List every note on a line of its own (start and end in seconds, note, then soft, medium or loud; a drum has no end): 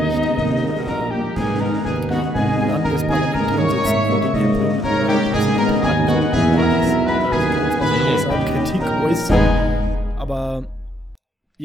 0.00 0.26 D#2 medium
0.00 0.34 G#3 medium
0.00 0.14 A#3 medium
0.00 0.34 B3 medium
0.00 0.88 D#4 medium
0.00 0.86 D#5 medium
0.00 1.08 D#5 medium
0.12 0.22 G#3 medium
0.12 0.22 B3 medium
0.12 0.39 B3 medium
0.12 0.21 D#4 medium
0.12 snare medium
0.25 snare soft
0.37 0.79 D#2 medium
0.37 1.12 G3 medium
0.37 1.08 A#3 medium
0.37 0.61 A#3 medium
0.37 concert bass drum medium
0.37 snare medium
0.62 0.71 G3 soft
0.62 0.89 G#3 medium
0.62 0.71 A#3 soft
0.62 0.71 D#4 soft
0.87 1.29 A#1 medium
0.87 1.12 A#3 medium
0.87 0.98 A#4 medium
0.87 1.12 A#5 medium
0.87 concert bass drum medium
0.87 snare medium
1.11 1.20 G3 soft
1.11 1.20 A#3 soft
1.11 1.35 A#3 medium
1.11 1.20 D#4 medium
1.11 1.35 G4 medium
1.11 1.35 G5 medium
1.35 1.78 G#2 medium
1.35 3.31 D#3 medium
1.35 3.31 B3 medium
1.35 1.61 G#4 medium
1.35 2.32 B4 medium
1.35 1.61 G#5 medium
1.35 concert bass drum medium
1.35 snare medium
1.35 crash medium
1.60 1.70 G#3 soft
1.60 1.70 B3 medium
1.60 1.70 D#4 medium
1.60 1.73 A#4 medium
1.60 1.84 A#5 medium
1.84 2.27 D#2 medium
1.84 1.97 G#4 medium
1.84 1.90 G#5 medium
1.84 concert bass drum medium
1.84 snare medium
2.10 2.20 G#3 medium
2.10 2.20 B3 medium
2.10 2.19 D#4 medium
2.10 2.22 F#4 medium
2.10 2.33 F#5 medium
2.10 snare medium
2.23 snare soft
2.33 2.77 G#2 medium
2.33 2.58 G#4 medium
2.33 3.81 D#5 medium
2.33 2.57 G#5 medium
2.33 concert bass drum medium
2.33 snare medium
2.59 2.70 G#3 medium
2.59 2.69 B3 medium
2.59 2.69 D#4 medium
2.59 2.71 G#4 medium
2.59 2.65 G#5 medium
2.83 3.27 D#2 medium
2.83 2.95 A#4 medium
2.83 2.90 A#5 medium
2.83 concert bass drum medium
2.83 snare medium
3.09 3.19 G#3 medium
3.09 3.19 B3 medium
3.09 3.19 D#4 medium
3.09 3.33 G#4 loud
3.09 3.32 G#5 medium
3.09 snare medium
3.22 snare soft
3.33 3.76 G#2 medium
3.33 5.29 D#3 medium
3.33 5.29 A#3 medium
3.33 3.59 A#4 medium
3.33 3.57 A#5 medium
3.33 concert bass drum medium
3.33 snare medium
3.58 3.69 G3 medium
3.58 3.69 A#3 medium
3.58 3.69 D#4 medium
3.58 4.54 C#5 loud
3.58 4.55 C#6 medium
3.85 4.26 G#2 medium
3.85 4.31 E5 medium
3.85 concert bass drum medium
3.85 snare medium
4.09 4.18 G3 medium
4.09 4.18 A#3 medium
4.09 4.18 D#4 medium
4.09 snare medium
4.21 snare soft
4.34 4.76 G#2 medium
4.34 4.80 D#5 medium
4.34 concert bass drum medium
4.34 snare medium
4.59 4.68 G3 medium
4.59 4.68 A#3 medium
4.59 4.68 D#4 medium
4.82 5.26 G#2 medium
4.82 5.06 A#4 loud
4.82 5.30 C#5 medium
4.82 5.07 A#5 loud
4.82 concert bass drum medium
4.82 snare medium
5.07 5.17 G3 medium
5.07 5.17 A#3 medium
5.07 5.17 D#4 medium
5.07 5.31 G4 loud
5.07 5.13 G5 medium
5.07 snare medium
5.21 snare soft
5.33 5.75 G#2 medium
5.33 6.28 D#3 medium
5.33 7.28 B3 medium
5.33 5.56 G#4 loud
5.33 6.29 D#5 loud
5.33 5.39 G#5 medium
5.33 concert bass drum medium
5.33 snare medium
5.33 crash soft
5.57 5.67 G#3 medium
5.57 5.66 B3 medium
5.57 5.67 D#4 medium
5.57 5.68 A#4 loud
5.57 5.65 A#5 medium
5.81 6.24 D#2 medium
5.81 5.93 G#4 loud
5.81 6.10 G#5 loud
5.81 concert bass drum medium
5.81 snare medium
6.07 6.16 G#3 medium
6.07 6.17 B3 medium
6.07 6.17 D#4 medium
6.07 6.18 F#4 loud
6.07 6.34 F#5 medium
6.07 snare medium
6.20 snare soft
6.32 6.70 E2 medium
6.32 7.31 E3 medium
6.32 6.43 G#4 loud
6.32 7.32 E5 loud
6.32 6.56 G#5 medium
6.32 concert bass drum medium
6.32 snare medium
6.56 6.66 G#3 medium
6.56 6.66 B3 medium
6.56 6.66 E4 medium
6.56 7.03 A#4 loud
6.56 7.03 A#5 loud
6.83 7.24 B1 medium
6.83 concert bass drum medium
6.83 snare medium
7.06 7.15 G#3 medium
7.06 7.16 B3 medium
7.06 7.16 E4 medium
7.06 7.17 B4 loud
7.06 7.34 B5 medium
7.06 snare medium
7.20 snare medium
7.31 7.73 D#2 medium
7.31 8.31 D#3 medium
7.31 8.26 B3 medium
7.31 7.77 G#4 medium
7.31 8.27 B4 medium
7.31 7.80 G#5 medium
7.31 concert bass drum medium
7.31 snare medium
7.57 7.66 G#3 medium
7.57 7.66 B3 medium
7.57 7.66 G#4 medium
7.80 8.22 D#2 medium
7.80 8.26 B4 loud
7.80 8.31 B5 loud
7.80 concert bass drum medium
7.80 snare medium
8.06 8.15 G#3 medium
8.06 8.15 B3 medium
8.06 8.15 G#4 medium
8.06 snare medium
8.18 snare soft
8.30 8.72 D#2 medium
8.30 9.00 G3 medium
8.30 9.04 C#4 medium
8.30 8.54 G4 medium
8.30 8.77 D#5 medium
8.30 8.54 G5 medium
8.30 concert bass drum medium
8.30 snare medium
8.55 8.64 G3 soft
8.55 8.65 C#4 medium
8.55 8.65 D#4 medium
8.55 8.66 G4 medium
8.55 8.61 G5 medium
8.80 9.22 A#1 medium
8.80 9.27 A#4 medium
8.80 9.05 G5 medium
8.80 9.26 A#5 medium
8.80 concert bass drum medium
8.80 snare medium
9.05 9.14 G3 medium
9.05 9.14 C#4 medium
9.05 9.14 D#4 medium
9.29 9.50 G#2 medium
9.29 9.50 G#3 medium
9.29 9.51 G#3 medium
9.29 9.51 B3 medium
9.29 9.51 D#4 medium
9.29 9.51 G#4 medium
9.29 9.51 B4 medium
9.29 9.51 D#5 medium
9.29 9.57 G#5 medium
9.29 concert bass drum loud
9.29 snare medium
9.29 crash medium